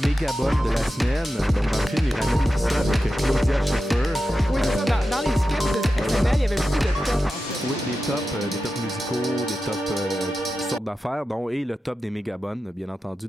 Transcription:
0.00 7.26 G3 medium
0.00 7.26 G4 medium
0.00 7.26 A#4 medium
0.00 7.26 D5 medium
0.00 kick loud
0.00 snare loud
0.00 ride medium
0.04 clap loud
0.18 finger snap medium
0.18 tambourine soft
0.28 0.37 A#5 medium
0.28 open hi-hat medium
0.28 ride medium
0.28 tambourine medium
0.42 0.64 A1 medium
0.42 0.48 A#5 medium
0.42 tambourine soft
0.52 0.74 C6 medium
0.52 kick loud
0.52 ride medium
0.52 tambourine soft
0.66 0.88 F1 loud
0.66 ride soft
0.66 tambourine soft
0.76 finger snap medium
0.76 open hi-hat loud
0.76 ride medium
0.76 tambourine medium
0.91 tambourine soft
1.01 kick loud
1.01 snare loud
1.01 clap loud
1.01 ride medium
1.01 tambourine soft
1.15 tambourine soft
1.25 open hi-hat medium
1.25 ride medium
1.25 tambourine medium
1.39 1.85 G1 loud
1.39 tambourine soft
1.49 kick loud
1.49 ride medium
1.49 tambourine soft
1.63 clap soft
1.73 open hi-hat loud
1.73 ride medium
1.73 tambourine medium
1.87 finger snap medium
1.87 snare soft
1.87 tambourine soft
1.97 kick loud
1.97 snare loud
1.97 clap loud
1.97 ride medium
1.97 tambourine soft
2.11 2.44 G1 loud
2.11 finger snap medium
2.11 snare soft
2.11 tambourine soft
2.22 2.30 A#5 medium
2.22 open hi-hat medium
2.22 ride medium
2.22 tambourine medium
2.35 2.42 A#5 medium
2.35 kick medium
2.35 tambourine soft
2.46 2.57 G1 loud
2.46 kick loud
2.46 ride medium
2.46 tambourine soft
2.60 2.82 A#1 loud
2.60 tambourine soft
2.70 finger snap medium
2.70 open hi-hat loud
2.70 ride medium
2.70 tambourine medium
2.84 3.06 G1 loud
2.84 tambourine soft
2.94 kick loud
2.94 snare loud
2.94 clap loud
2.94 ride medium
2.94 tambourine soft
3.08 3.41 G1 loud
3.08 ride soft
3.08 tambourine soft
3.18 open hi-hat medium
3.18 ride medium
3.18 tambourine medium
3.32 ride soft
3.32 tambourine soft
3.43 3.78 G1 medium
3.43 kick loud
3.43 ride medium
3.43 tambourine soft
3.67 open hi-hat loud
3.67 ride medium
3.67 tambourine medium
3.81 snare soft
3.81 tambourine soft
3.91 kick loud
3.91 snare loud
3.91 clap loud
3.91 ride medium
3.91 tambourine soft
4.05 finger snap medium
4.05 tambourine soft
4.15 4.24 A#5 medium
4.15 snare loud
4.15 open hi-hat medium
4.15 ride medium
4.15 tambourine medium
4.29 4.51 A1 medium
4.29 4.36 A#5 medium
4.29 tambourine soft
4.39 kick loud
4.39 snare loud
4.39 ride medium
4.39 tambourine soft
4.53 4.75 F1 medium
4.53 ride soft
4.53 tambourine soft
4.64 finger snap medium
4.64 snare loud
4.64 open hi-hat loud
4.64 ride medium
4.64 tambourine medium
4.78 tambourine soft
4.88 kick loud
4.88 clap loud
4.88 ride medium
4.88 tambourine soft
5.01 snare loud
5.01 ride medium
5.01 tambourine soft
5.12 open hi-hat medium
5.12 tambourine medium
5.26 5.72 G1 loud
5.26 5.32 A#5 medium
5.26 ride medium
5.26 tambourine soft
5.36 5.45 A#5 medium
5.36 kick loud
5.36 ride medium
5.36 tambourine soft
5.50 clap soft
5.50 tambourine soft
5.60 5.69 C6 medium
5.60 open hi-hat loud
5.60 ride medium
5.60 tambourine medium
5.74 5.81 C6 medium
5.74 finger snap medium
5.74 snare soft
5.74 tambourine soft
5.84 kick loud
5.84 snare loud
5.84 clap loud
5.84 ride medium
5.84 tambourine soft
5.98 6.31 G1 loud
5.98 finger snap medium
5.98 snare soft
5.98 tambourine soft
6.09 open hi-hat medium
6.09 ride medium
6.09 tambourine medium
6.22 kick medium
6.22 tambourine soft
6.33 kick loud
6.33 ride medium
6.33 tambourine soft
6.47 tambourine soft
6.57 6.93 G1 loud
6.57 finger snap medium
6.57 open hi-hat loud
6.57 ride medium
6.57 tambourine medium
6.72 tambourine soft
6.81 kick loud
6.81 snare loud
6.81 clap loud
6.81 ride medium
6.81 tambourine soft
6.95 7.28 G1 loud
6.95 7.30 D6 medium
6.95 ride soft
6.95 tambourine soft
7.05 open hi-hat medium
7.05 ride medium
7.05 tambourine medium
7.19 ride soft
7.19 tambourine soft
7.30 10.78 G3 medium
7.30 10.78 D4 medium
7.30 10.78 G4 medium
7.30 10.78 A#4 medium
7.30 10.78 D5 medium
7.30 crash medium
7.30 tambourine soft
7.30 downlifter medium
7.55 tambourine medium
7.68 tambourine soft
7.79 tambourine soft
7.93 tambourine soft
8.03 tambourine medium
8.09 10.78 A#4 medium
8.17 tambourine soft
8.27 tambourine soft
8.41 tambourine soft
8.52 tambourine medium
8.65 tambourine soft
8.76 10.78 G5 medium
8.76 tambourine soft
8.89 tambourine soft
9.00 tambourine medium
9.14 tambourine soft
9.24 tambourine soft
9.38 tambourine soft
9.48 tambourine medium
9.62 tambourine soft
9.72 tambourine soft
9.86 tambourine soft
9.97 tambourine medium
10.10 tambourine soft
10.21 tambourine soft
10.35 tambourine soft
10.45 tambourine medium
10.59 tambourine soft
10.69 tambourine soft

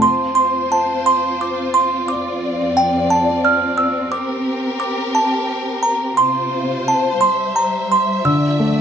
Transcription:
0.02 7.17 C4 medium
0.02 4.09 F4 medium
0.02 2.07 C5 medium
0.02 0.34 C6 medium
0.35 0.68 C6 medium
0.72 1.04 A5 medium
1.06 1.22 C6 medium
1.41 1.56 D6 medium
1.74 2.06 C6 medium
2.08 4.10 F2 medium
2.08 4.11 D5 medium
2.08 2.79 D6 medium
2.77 2.92 G5 medium
3.10 3.42 A5 medium
3.45 3.76 F6 medium
3.78 4.10 E6 medium
4.12 6.15 G4 medium
4.12 6.15 A#4 medium
4.12 4.79 D6 medium
4.80 5.15 D6 medium
5.15 5.84 A5 medium
5.83 6.18 A#5 medium
6.17 7.19 C3 medium
6.17 7.20 F4 medium
6.17 8.23 C5 medium
6.17 6.82 C6 medium
6.88 7.19 A5 medium
7.21 8.24 G3 medium
7.21 8.81 E5 medium
7.21 7.36 C6 medium
7.56 7.88 A#5 medium
7.92 8.26 C6 medium
8.24 8.81 D3 medium
8.24 8.81 F3 medium
8.24 8.81 D5 medium
8.24 8.57 E6 medium
8.59 8.81 A3 soft

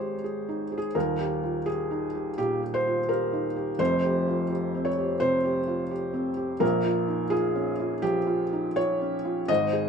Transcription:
0.00 0.97 G#1 soft
0.00 0.97 G#2 soft
0.00 0.98 G#3 soft
0.00 0.49 D#4 soft
0.00 0.97 G4 soft
0.00 0.24 G#4 soft
0.00 0.97 C5 medium
0.00 0.97 C#5 medium
0.24 0.62 G#4 soft
0.49 0.86 D#4 soft
0.72 0.76 G#4 soft
0.78 0.95 G#4 medium
0.95 2.34 D#1 medium
0.95 2.34 D#2 medium
0.95 1.66 A#4 medium
1.20 1.57 G4 soft
1.43 1.67 F4 soft
1.66 2.04 G4 soft
1.66 2.37 G#4 medium
1.91 2.29 D#4 soft
2.15 2.36 G4 soft
2.38 2.77 A#2 soft
2.38 2.61 G4 medium
2.63 3.00 G4 soft
2.74 3.09 C5 medium
2.87 3.10 F4 soft
3.09 3.47 G4 soft
3.09 3.79 A#4 medium
3.33 3.70 D#4 soft
3.56 3.80 G4 soft
3.79 5.17 F1 medium
3.79 5.17 F2 medium
3.79 4.86 C5 loud
4.05 4.42 G4 soft
4.28 4.51 F4 soft
4.50 4.88 G4 soft
4.75 5.12 C4 soft
4.85 5.20 C#5 medium
4.98 5.35 G4 soft
5.20 5.59 C3 medium
5.20 6.62 C5 loud
5.45 5.82 G4 soft
5.67 5.91 F4 soft
5.91 6.29 G4 soft
6.14 6.52 C4 medium
6.37 6.61 G4 medium
6.60 7.98 A#1 medium
6.60 7.99 A#2 medium
6.60 7.31 A#4 medium
6.85 7.22 F4 medium
7.08 7.32 D#4 soft
7.30 7.69 F4 soft
7.30 8.02 G#4 medium
7.55 7.94 C#4 medium
7.79 8.18 F4 medium
8.02 8.43 F3 medium
8.02 8.77 G4 medium
8.27 8.67 F4 medium
8.53 8.78 D#4 soft
8.76 9.15 F4 medium
8.76 9.48 C#5 loud
9.01 9.39 C#4 medium
9.25 9.49 F4 medium
9.48 9.88 G#1 medium
9.48 9.88 G#2 medium
9.48 9.88 D#5 loud
9.73 9.88 G#4 medium

